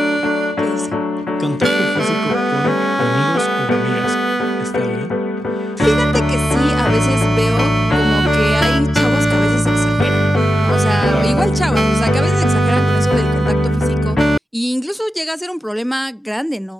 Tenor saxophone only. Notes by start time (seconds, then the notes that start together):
Already playing: D4
1.64 D4
2.00 A3
2.34 B3
2.68 C#4
3.38 B3
3.71 B3
5.83 D4
6.13 B3
6.19 A3
6.55 B3
6.90 A3
7.59 A3
7.91 F#4
8.27 D4
8.62 E4
8.96 D4
9.67 D4
10.02 D4
10.36 A3
10.71 B3
11.06 G3
11.76 A3
12.11 B3
14.20 D4